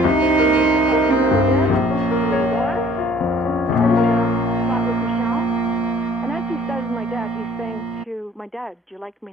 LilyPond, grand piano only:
\new Staff \with { instrumentName = "Grand piano" } { \time 3/4 \key bes \minor \tempo 4 = 83 \tuplet 3/2 { c,8 c'8 bes'8 c''8 ees''8 bes'8 ees'8 g,8 c'8 } | \tuplet 3/2 { bes,,8 des'8 bes'8 des''8 f''8 bes'8 f'8 f,8 des'8 } | <bes,, bes, des' f' bes' f''>2.~ | <bes,, bes, des' f' bes' f''>2. | }